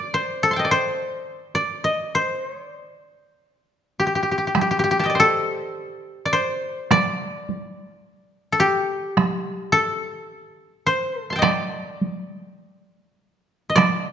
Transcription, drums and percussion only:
4.55 taiko rim, taiko high
6.91 taiko rim, taiko high
7.49 taiko high
9.17 taiko rim, taiko high
11.43 taiko rim, taiko high
12.01 taiko high
13.78 taiko rim, taiko high

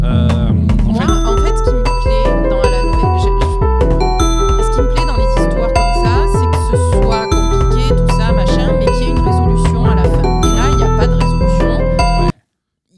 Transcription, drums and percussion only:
0.04 cajon slap
0.29 cajon slap
0.40 cajon slap
0.45 cajon slap
0.50 cajon slap
0.56 cajon slap
0.63 cajon slap
0.69 cajon slap
0.79 cajon bass
0.89 cajon slap
1.08 cajon slap
1.28 cajon slap
1.37 cajon slap
1.47 cajon slap
1.67 cajon slap
1.85 cajon slap
2.06 cajon slap
2.25 cajon slap
2.38 cajon slap
2.45 cajon slap
2.64 cajon slap
2.84 cajon slap
2.93 cajon slap
3.03 cajon slap
3.41 cajon slap
3.56 cajon slap
3.61 cajon slap
3.81 cajon slap
3.87 cajon bass, cajon slap
3.94 cajon slap
4.00 cajon slap
4.07 cajon slap
4.13 cajon slap
4.20 cajon slap
4.39 cajon slap
4.49 cajon slap
4.59 cajon slap
4.78 cajon slap
4.97 cajon slap
5.17 cajon slap
5.37 cajon slap
5.50 cajon slap
5.56 cajon slap
5.76 cajon slap
5.95 cajon slap
6.02 cajon slap
6.05 cajon slap
6.08 cajon slap
6.15 cajon slap
6.21 cajon slap
6.28 cajon slap
6.53 cajon slap
6.58 cajon slap
6.68 cajon slap
6.73 cajon slap
6.80 cajon slap
6.86 cajon slap
6.93 cajon slap
7.02 cajon bass
7.31 cajon slap
7.51 cajon slap
7.61 cajon slap
7.71 cajon slap
7.90 cajon slap
8.09 cajon slap
8.29 cajon slap
8.48 cajon slap
8.61 cajon slap
8.68 cajon slap
8.87 cajon slap
9.07 cajon slap
9.16 cajon slap
9.65 cajon slap
9.80 cajon slap
9.85 cajon slap
10.04 cajon slap
10.11 cajon bass, cajon slap
10.17 cajon slap
10.24 cajon slap
10.30 cajon slap
10.37 cajon slap
10.43 cajon slap
10.63 cajon slap
10.72 cajon slap
10.82 cajon slap
11.02 cajon slap
11.20 cajon slap
11.41 cajon slap
11.60 cajon slap
11.73 cajon slap
11.80 cajon slap
12.19 cajon slap
12.25 cajon slap

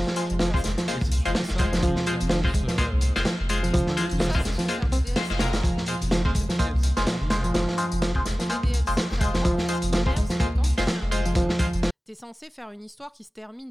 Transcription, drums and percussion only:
0.07 snare
0.16 closed hi-hat, tambourine
0.30 tambourine
0.39 snare, closed hi-hat, tambourine
0.54 kick
0.64 snare, closed hi-hat, tambourine
0.78 snare, tambourine
0.88 closed hi-hat, tambourine
1.01 kick
1.11 closed hi-hat, tambourine
1.25 tambourine
1.35 snare, closed hi-hat, tambourine
1.48 snare
1.58 kick, closed hi-hat, tambourine
1.73 snare, tambourine
1.83 kick, closed hi-hat, tambourine
1.96 snare
2.06 closed hi-hat, tambourine
2.20 closed hi-hat, tambourine
2.29 snare, closed hi-hat, tambourine
2.44 kick
2.54 kick, closed hi-hat, tambourine
2.68 snare, tambourine
2.78 kick, closed hi-hat, tambourine
3.01 closed hi-hat, tambourine
3.16 snare, tambourine
3.25 snare, closed hi-hat, tambourine
3.49 closed hi-hat, tambourine
3.64 tambourine
3.74 kick, closed hi-hat, tambourine
3.87 snare
3.97 closed hi-hat, tambourine
4.11 tambourine
4.20 snare, closed hi-hat, tambourine
4.35 kick
4.45 snare, closed hi-hat, tambourine
4.59 snare, tambourine
4.68 closed hi-hat, tambourine
4.82 kick
4.92 closed hi-hat, tambourine
5.07 tambourine
5.16 snare, closed hi-hat, tambourine
5.30 snare
5.39 snare, closed hi-hat, tambourine
5.53 snare, closed hi-hat, tambourine
5.64 kick, closed hi-hat, tambourine
5.77 snare
5.86 closed hi-hat, tambourine
6.01 closed hi-hat, tambourine
6.11 snare, closed hi-hat, tambourine
6.25 kick
6.35 kick, closed hi-hat, tambourine
6.49 snare, tambourine
6.59 kick, closed hi-hat, tambourine
6.83 closed hi-hat, tambourine
6.97 snare, tambourine
7.07 snare, closed hi-hat, tambourine
7.30 snare, closed hi-hat, tambourine
7.44 tambourine
7.54 snare, closed hi-hat, tambourine
7.68 snare
7.78 closed hi-hat, tambourine
7.92 tambourine
8.02 snare, closed hi-hat, tambourine
8.15 kick
8.25 snare, closed hi-hat, tambourine
8.40 snare, tambourine
8.49 closed hi-hat, tambourine
8.63 kick
8.74 closed hi-hat, tambourine
8.87 tambourine
8.97 snare, closed hi-hat, tambourine
9.11 snare
9.21 kick, closed hi-hat, tambourine
9.34 snare, tambourine
9.45 kick, closed hi-hat, tambourine
9.58 snare
9.69 closed hi-hat, tambourine
9.82 closed hi-hat, tambourine
9.93 snare, closed hi-hat, tambourine
10.06 kick
10.16 kick, closed hi-hat, tambourine
10.30 snare, tambourine
10.40 kick, closed hi-hat, tambourine
10.64 closed hi-hat, tambourine
10.78 snare, tambourine
10.87 snare, closed hi-hat, tambourine
11.12 closed hi-hat, tambourine
11.26 tambourine
11.35 kick, closed hi-hat, tambourine
11.49 snare
11.59 kick, closed hi-hat, tambourine
11.73 tambourine
11.83 snare, closed hi-hat, tambourine

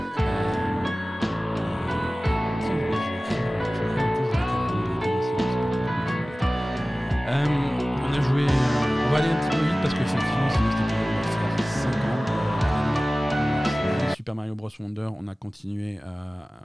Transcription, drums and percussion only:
0.19 kick, closed hi-hat
0.54 closed hi-hat
0.87 closed hi-hat
1.22 snare, closed hi-hat
1.57 closed hi-hat
1.91 closed hi-hat
2.26 kick, closed hi-hat
2.61 closed hi-hat
2.96 closed hi-hat
3.30 snare, closed hi-hat
3.65 closed hi-hat
4.00 closed hi-hat
4.34 kick, closed hi-hat
4.69 closed hi-hat
5.04 closed hi-hat
5.39 snare, closed hi-hat
5.73 closed hi-hat
6.08 closed hi-hat
6.42 kick, closed hi-hat
6.77 closed hi-hat
7.11 kick, closed hi-hat
7.45 closed hi-hat
7.80 closed hi-hat
8.14 closed hi-hat
8.48 kick, crash, ride
8.83 ride
9.18 ride
9.52 snare, ride
9.86 ride
10.21 ride
10.54 kick, ride
10.89 ride
11.24 ride
11.58 snare, ride
11.93 ride
12.27 ride
12.61 kick, ride
12.96 ride
13.30 ride
13.65 snare, ride
14.00 ride

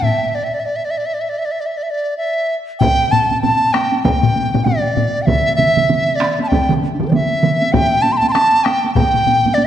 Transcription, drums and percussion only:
0.04 taiko low-mid, taiko high
0.23 taiko high
2.81 taiko, taiko low-mid, taiko high
3.12 taiko low-mid, taiko high
3.31 taiko low-mid, taiko high
3.43 taiko low-mid, taiko high
3.74 taiko rim, taiko high
3.92 taiko high
4.05 taiko, taiko high
4.23 taiko low-mid
4.36 taiko high
4.54 taiko low-mid, taiko high
4.67 taiko low-mid, taiko high
4.97 taiko low-mid, taiko high
5.27 taiko, taiko mid, taiko high
5.59 taiko mid, taiko high
5.77 taiko mid, taiko high
5.90 taiko mid, taiko high
6.20 taiko rim, taiko high
6.39 taiko high
6.52 taiko, taiko high
6.69 taiko mid
6.82 taiko high
7.00 taiko mid
7.12 taiko mid, taiko high
7.43 taiko mid, taiko high
7.62 taiko high
7.73 taiko, taiko low-mid, taiko high
8.04 taiko high
8.23 taiko high
8.35 taiko rim, taiko high
8.66 taiko rim, taiko high
8.85 taiko high
8.95 taiko, taiko low-mid, taiko high
9.14 taiko low-mid
9.26 taiko low-mid, taiko high
9.45 taiko low-mid, taiko high
9.58 taiko high

